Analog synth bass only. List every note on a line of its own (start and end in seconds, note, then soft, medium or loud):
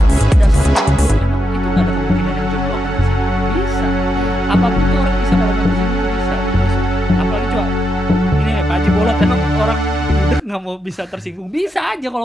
0.10 0.18 C#2 loud
0.21 0.29 G#1 loud
0.43 0.51 C#2 medium
0.54 0.62 C#2 loud
0.65 0.73 C#2 medium
0.87 0.96 C#2 medium
0.98 1.07 C#2 loud
1.09 1.18 G#1 medium
1.21 2.96 F#1 medium
2.99 4.74 F#1 medium
4.76 6.52 F#1 medium
6.54 8.30 F#1 medium
8.32 10.07 D2 medium
10.10 10.40 D2 medium